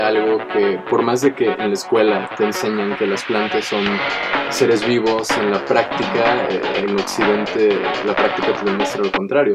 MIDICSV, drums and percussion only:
0, 0, Header, 1, 2, 480
1, 0, Start_track
1, 0, Key_signature, 3, "minor"
1, 0, Tempo, 480000
1, 26, Time_signature, 4, 2, 24, 8
1, 9181, End_track
2, 0, Start_track
2, 0, Title_t, "Drums"
2, 3861, Note_on_c, 9, 49, 88
2, 3862, Note_on_c, 9, 42, 79
2, 3864, Note_on_c, 9, 36, 112
2, 3864, Note_on_c, 9, 54, 35
2, 3961, Note_off_c, 9, 49, 0
2, 3962, Note_off_c, 9, 42, 0
2, 3964, Note_off_c, 9, 36, 0
2, 3964, Note_off_c, 9, 54, 0
2, 3993, Note_on_c, 9, 38, 40
2, 4093, Note_off_c, 9, 38, 0
2, 4099, Note_on_c, 9, 54, 77
2, 4107, Note_on_c, 9, 42, 65
2, 4199, Note_off_c, 9, 54, 0
2, 4207, Note_off_c, 9, 42, 0
2, 4229, Note_on_c, 9, 54, 44
2, 4329, Note_off_c, 9, 54, 0
2, 4342, Note_on_c, 9, 39, 110
2, 4342, Note_on_c, 9, 54, 33
2, 4348, Note_on_c, 9, 38, 112
2, 4348, Note_on_c, 9, 46, 77
2, 4442, Note_off_c, 9, 39, 0
2, 4442, Note_off_c, 9, 54, 0
2, 4448, Note_off_c, 9, 38, 0
2, 4448, Note_off_c, 9, 46, 0
2, 4473, Note_on_c, 9, 36, 92
2, 4573, Note_off_c, 9, 36, 0
2, 4583, Note_on_c, 9, 54, 77
2, 4584, Note_on_c, 9, 42, 75
2, 4683, Note_off_c, 9, 54, 0
2, 4684, Note_off_c, 9, 42, 0
2, 4710, Note_on_c, 9, 54, 43
2, 4810, Note_off_c, 9, 54, 0
2, 4819, Note_on_c, 9, 42, 78
2, 4825, Note_on_c, 9, 54, 33
2, 4919, Note_off_c, 9, 42, 0
2, 4925, Note_off_c, 9, 54, 0
2, 5063, Note_on_c, 9, 54, 78
2, 5069, Note_on_c, 9, 42, 69
2, 5163, Note_off_c, 9, 54, 0
2, 5169, Note_off_c, 9, 42, 0
2, 5187, Note_on_c, 9, 36, 102
2, 5191, Note_on_c, 9, 54, 46
2, 5287, Note_off_c, 9, 36, 0
2, 5291, Note_off_c, 9, 54, 0
2, 5304, Note_on_c, 9, 38, 112
2, 5304, Note_on_c, 9, 39, 100
2, 5304, Note_on_c, 9, 54, 32
2, 5308, Note_on_c, 9, 42, 91
2, 5404, Note_off_c, 9, 38, 0
2, 5404, Note_off_c, 9, 39, 0
2, 5404, Note_off_c, 9, 54, 0
2, 5408, Note_off_c, 9, 42, 0
2, 5430, Note_on_c, 9, 36, 99
2, 5530, Note_off_c, 9, 36, 0
2, 5542, Note_on_c, 9, 36, 88
2, 5542, Note_on_c, 9, 54, 75
2, 5544, Note_on_c, 9, 42, 72
2, 5642, Note_off_c, 9, 36, 0
2, 5642, Note_off_c, 9, 54, 0
2, 5644, Note_off_c, 9, 42, 0
2, 5668, Note_on_c, 9, 54, 45
2, 5768, Note_off_c, 9, 54, 0
2, 5781, Note_on_c, 9, 54, 35
2, 5782, Note_on_c, 9, 36, 102
2, 5785, Note_on_c, 9, 42, 93
2, 5881, Note_off_c, 9, 54, 0
2, 5882, Note_off_c, 9, 36, 0
2, 5885, Note_off_c, 9, 42, 0
2, 5910, Note_on_c, 9, 38, 51
2, 6010, Note_off_c, 9, 38, 0
2, 6019, Note_on_c, 9, 54, 77
2, 6026, Note_on_c, 9, 42, 74
2, 6027, Note_on_c, 9, 38, 34
2, 6119, Note_off_c, 9, 54, 0
2, 6126, Note_off_c, 9, 42, 0
2, 6127, Note_off_c, 9, 38, 0
2, 6148, Note_on_c, 9, 54, 46
2, 6248, Note_off_c, 9, 54, 0
2, 6262, Note_on_c, 9, 39, 108
2, 6262, Note_on_c, 9, 54, 36
2, 6264, Note_on_c, 9, 38, 117
2, 6264, Note_on_c, 9, 42, 94
2, 6361, Note_off_c, 9, 39, 0
2, 6361, Note_off_c, 9, 54, 0
2, 6364, Note_off_c, 9, 38, 0
2, 6364, Note_off_c, 9, 42, 0
2, 6390, Note_on_c, 9, 36, 89
2, 6490, Note_off_c, 9, 36, 0
2, 6501, Note_on_c, 9, 36, 102
2, 6503, Note_on_c, 9, 54, 77
2, 6509, Note_on_c, 9, 42, 70
2, 6601, Note_off_c, 9, 36, 0
2, 6603, Note_off_c, 9, 54, 0
2, 6609, Note_off_c, 9, 42, 0
2, 6629, Note_on_c, 9, 54, 44
2, 6632, Note_on_c, 9, 38, 49
2, 6729, Note_off_c, 9, 54, 0
2, 6732, Note_off_c, 9, 38, 0
2, 6741, Note_on_c, 9, 54, 34
2, 6750, Note_on_c, 9, 42, 96
2, 6841, Note_off_c, 9, 54, 0
2, 6850, Note_off_c, 9, 42, 0
2, 6877, Note_on_c, 9, 42, 43
2, 6977, Note_off_c, 9, 42, 0
2, 6980, Note_on_c, 9, 42, 68
2, 6980, Note_on_c, 9, 54, 83
2, 7080, Note_off_c, 9, 42, 0
2, 7080, Note_off_c, 9, 54, 0
2, 7108, Note_on_c, 9, 54, 45
2, 7208, Note_off_c, 9, 54, 0
2, 7221, Note_on_c, 9, 39, 107
2, 7221, Note_on_c, 9, 54, 33
2, 7228, Note_on_c, 9, 38, 105
2, 7232, Note_on_c, 9, 42, 92
2, 7321, Note_off_c, 9, 39, 0
2, 7321, Note_off_c, 9, 54, 0
2, 7328, Note_off_c, 9, 38, 0
2, 7332, Note_off_c, 9, 42, 0
2, 7351, Note_on_c, 9, 36, 102
2, 7451, Note_off_c, 9, 36, 0
2, 7461, Note_on_c, 9, 54, 78
2, 7470, Note_on_c, 9, 42, 77
2, 7561, Note_off_c, 9, 54, 0
2, 7570, Note_off_c, 9, 42, 0
2, 7587, Note_on_c, 9, 54, 48
2, 7687, Note_off_c, 9, 54, 0
2, 7703, Note_on_c, 9, 54, 34
2, 7707, Note_on_c, 9, 36, 108
2, 7710, Note_on_c, 9, 42, 93
2, 7803, Note_off_c, 9, 54, 0
2, 7807, Note_off_c, 9, 36, 0
2, 7810, Note_off_c, 9, 42, 0
2, 7834, Note_on_c, 9, 38, 45
2, 7934, Note_off_c, 9, 38, 0
2, 7939, Note_on_c, 9, 42, 74
2, 7942, Note_on_c, 9, 54, 76
2, 8039, Note_off_c, 9, 42, 0
2, 8042, Note_off_c, 9, 54, 0
2, 8070, Note_on_c, 9, 54, 44
2, 8170, Note_off_c, 9, 54, 0
2, 8182, Note_on_c, 9, 46, 85
2, 8183, Note_on_c, 9, 39, 112
2, 8183, Note_on_c, 9, 54, 35
2, 8184, Note_on_c, 9, 38, 116
2, 8282, Note_off_c, 9, 46, 0
2, 8283, Note_off_c, 9, 39, 0
2, 8283, Note_off_c, 9, 54, 0
2, 8284, Note_off_c, 9, 38, 0
2, 8308, Note_on_c, 9, 36, 94
2, 8408, Note_off_c, 9, 36, 0
2, 8422, Note_on_c, 9, 54, 81
2, 8426, Note_on_c, 9, 38, 100
2, 8428, Note_on_c, 9, 42, 82
2, 8522, Note_off_c, 9, 54, 0
2, 8526, Note_off_c, 9, 38, 0
2, 8528, Note_off_c, 9, 42, 0
2, 8550, Note_on_c, 9, 36, 93
2, 8552, Note_on_c, 9, 54, 41
2, 8650, Note_off_c, 9, 36, 0
2, 8652, Note_off_c, 9, 54, 0
2, 8665, Note_on_c, 9, 42, 61
2, 8667, Note_on_c, 9, 54, 31
2, 8765, Note_off_c, 9, 42, 0
2, 8767, Note_off_c, 9, 54, 0
2, 8798, Note_on_c, 9, 42, 72
2, 8799, Note_on_c, 9, 38, 100
2, 8898, Note_off_c, 9, 42, 0
2, 8899, Note_off_c, 9, 38, 0
2, 8899, Note_on_c, 9, 36, 85
2, 8905, Note_on_c, 9, 54, 76
2, 8999, Note_off_c, 9, 36, 0
2, 9005, Note_off_c, 9, 54, 0
2, 9034, Note_on_c, 9, 54, 43
2, 9040, Note_on_c, 9, 42, 62
2, 9134, Note_off_c, 9, 54, 0
2, 9140, Note_off_c, 9, 42, 0
2, 9142, Note_on_c, 9, 42, 91
2, 9144, Note_on_c, 9, 38, 116
2, 9147, Note_on_c, 9, 39, 109
2, 9147, Note_on_c, 9, 54, 31
2, 9181, Note_off_c, 9, 38, 0
2, 9181, Note_off_c, 9, 39, 0
2, 9181, Note_off_c, 9, 42, 0
2, 9181, Note_off_c, 9, 54, 0
2, 9181, End_track
0, 0, End_of_file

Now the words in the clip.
algo que, por más de que en la escuela te enseñan que las plantas son seres vivos, en la práctica, eh, en Occidente, la práctica te demuestra lo contrario,